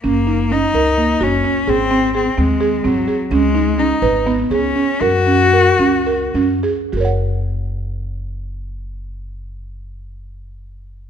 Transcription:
X:1
M:7/8
L:1/16
Q:1/4=119
K:F#
V:1 name="Marimba"
C2 D2 C2 A2 A,2 F2 C2 | G2 ^B,2 G2 B,2 G2 B,2 G2 | C2 D2 C2 B2 B,2 G2 C2 | A2 C2 A2 C2 A2 C2 G2 |
[FAcf]12- [FAcf]2- | [FAcf]12- [FAcf]2 |]
V:2 name="Cello"
A,4 D6 C4 | ^B,4 B,2 G,4 F,3 z | G,4 D4 z2 C4 | F8- F2 z4 |
z12 z2 | z12 z2 |]
V:3 name="Upright bass" clef=bass
F,,,6 C,,4 F,,,2 z2 | G,,,6 D,,4 G,,,2 z2 | C,,6 G,,,4 C,,2 z2 | F,,6 C,,4 F,,2 z2 |
F,,,12- F,,,2- | F,,,12- F,,,2 |]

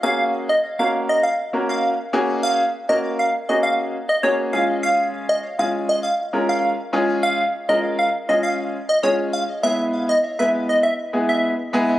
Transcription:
X:1
M:4/4
L:1/16
Q:1/4=100
K:Db
V:1 name="Digital synth lead"
f2 z e z f z e f z2 f2 z3 | f2 z e z f z e f z2 e d z f z | f2 z e z f z e f z2 f2 z3 | f2 z e z f z e f z2 e d z f z |
=e2 z _e z =e z _e =e z2 e2 z3 |]
V:2 name="Grand piano"
[B,DGA]3 z2 [B,DGB]3 z2 [B,DGB]2 z2 [B,DGA]2- | [B,DGA] z2 [B,DGB]2 z2 [B,DGA]3 z2 [B,DGA]2 [A,DFA]2- | [A,DFA]4 z [A,DFA]3 z2 [A,DFB]2 z2 [A,DFA]2- | [A,DFA] z2 [A,DFB]2 z2 [A,DFA]3 z2 [A,DFA]2 z2 |
[^G,=B,=E^G]3 z2 [G,B,E=B]3 z2 [G,B,EG]2 z2 [G,B,EG]2 |]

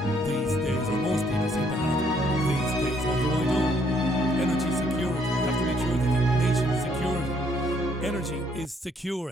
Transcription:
X:1
M:4/4
L:1/8
Q:1/4=140
K:Abdor
V:1 name="Violin section"
b2 e4 a2 | [K:C#mix] a3 c' d'2 b2 | =a2 a4 z2 | b3 a g3 f |
e6 z2 |]
V:2 name="Violin section"
[EB] [EB] [EB] [EB] [Gc] [Gc] [Gc] [Gc] | [K:C#mix] [Fc]4 [Fd]2 [Fd]2 | [_G_e]2 [Ge]6 | [Gd]4 [Gd]4 |
[Gc]2 c3 B A G |]
V:3 name="Harp"
[=G,,B,EB]4 [A,,CE_G]4 | [K:C#mix] [D,CDF]4 [B,,B,DF]4 | [=C,_G,_E_G]8 | [B,,G,DF]8 |
[C,G,CE]8 |]
V:4 name="Viola section"
[B,E] [B,E] [B,E] [B,E] [A,E] [A,E] [A,E] [A,E] | [K:C#mix] [F,D]4 [F,D]2 [F,D]2 | [_G,_E]2 [G,E]6 | [F,D]4 [F,D]4 |
[E,E]6- [E,E] z |]
V:5 name="Cello section" clef=bass
=G,, G,, G,, G,, A,, A,, A,, A,, | [K:C#mix] D,2 C,2 B,,4 | =C,8 | B,,8 |
C,6- C, z |]
V:6 name="Double bass section" clef=bass
=G,,, G,,, G,,, G,,, A,,, A,,, A,,, A,,, | [K:C#mix] D,,2 C,,2 B,,,4 | =C,,8 | B,,,8 |
C,,6- C,, z |]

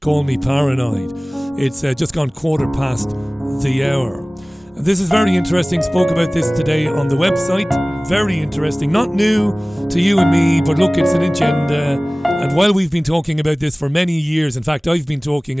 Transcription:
X:1
M:6/8
L:1/16
Q:3/8=48
K:F#
V:1 name="Grand piano"
z12 | z12 | e3 d c2 B2 A2 c2 | e8- e2 z2 |
e3 d c2 e4 e2 |]
V:2 name="Grand piano" clef=bass
F,,2 C,2 A,2 C6 | C,,2 G,,2 C,2 E,6 | F,,2 C,2 E,2 A,,2 C,2 E,2 | C,,2 G,,2 C,2 E,2 G,,2 C,2 |
F,,2 C,2 E,2 A,2 C,2 E,2 |]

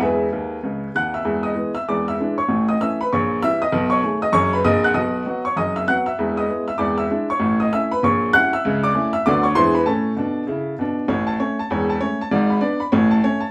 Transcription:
X:1
M:4/4
L:1/8
Q:"Swing" 1/4=195
K:E
V:1 name="Upright piano"
[GBe]6 [ff'] [ee']- | [ee'] [dd']2 [ee'] [=d=d'] [ee']2 [cc']- | [cc'] [dd'] [ee'] [Bb] [cc']2 [ee'] [dd']- | [dd'] [cc']2 [dd'] [cc'] [Bb] [dd'] [ff'] |
[dd']3 [cc'] [dd'] [ee'] [ff'] [ee']- | [ee'] [dd']2 [ee'] [=d=d'] [ee']2 [cc']- | [cc'] [dd'] [ee'] [Bb] [cc']2 [ff'] [ee']- | [K:A] [ee'] [dd']2 [ee'] [dd'] [cc'] [=c=c'] [Bb] |
[Aa]6- [Aa] z | c a c a c a c a | d b d b c a c a |]
V:2 name="Upright piano" clef=bass
[E,,,E,,]2 [D,,D,]2 [C,,C,]2 [D,,D,]2 | [E,,,E,,]2 [E,G,B,]2 [E,,,E,,]2 [E,G,=D]2 | [A,,,A,,]2 [E,A,C]2 [^A,,,^A,,]2 [E,=G,E]2 | [B,,,B,,]2 [D,A,G]2 [F,,,F,,]2 [^A,,,^A,,]2 |
[B,,,B,,]2 [F,B,F]2 [F,,,F,,]2 [F,B,F]2 | [E,,,E,,]2 [G,B,E]2 [E,,,E,,]2 [G,=DE]2 | [A,,,A,,]2 [A,CE]2 [^A,,,^A,,]2 [=G,CE]2 | [K:A] [C,,C,]2 [A,CE]2 [D,,D,F,B,F]2 [E,,E,G,DE]2 |
[A,,C]2 [B,,D]2 [C,E]2 [B,,D]2 | [A,,,A,,]2 [A,C]2 [E,,,E,,]2 [A,C]2 | [G,,,G,,]2 [B,D]2 [A,,,A,,]2 [A,C]2 |]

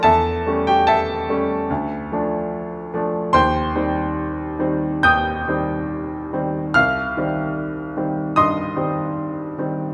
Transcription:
X:1
M:4/4
L:1/16
Q:1/4=73
K:Cdor
V:1 name="Grand piano"
[A=ea]3 [Gg] [Aea]12 | [cgc']8 [ge'g']8 | [ff']8 [ec'e']8 |]
V:2 name="Grand piano" clef=bass
=E,,2 [G,A,^C]4 [G,A,C]2 D,,2 [F,A,D]4 [F,A,D]2 | E,,2 [E,G,C]4 [E,G,C]2 E,,2 [E,G,C]4 [E,G,C]2 | C,,2 [E,G,C]4 [E,G,C]2 G,,2 [E,G,C]4 [E,G,C]2 |]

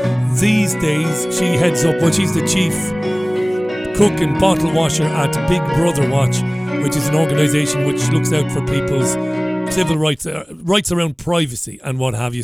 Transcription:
X:1
M:6/8
L:1/8
Q:3/8=60
K:Blyd
V:1 name="Steel-string acoustic guitar"
B,, C B, F B, F | G,, B, F, F F, F | D, D C A C A | B,, F =D c D c |
B,, C F, D F, D |]
V:2 name="Clean electric guitar" clef=bass
F, F, C F, C D | F, F, B, F, B, D | F, F, A, F, A, C | F, F, C F, C =D |
F, F, C F, C D |]
V:3 name="Fingered electric bass" clef=bass
B,,,6 | G,,,6 | D,,6 | B,,,6 |
B,,,6 |]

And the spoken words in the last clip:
These days, she heads up, well, she's the chief cook and bottle washer at Big Brother Watch which is an organisation which looks out for people's civil rights, uh, rights around privacy and what have you.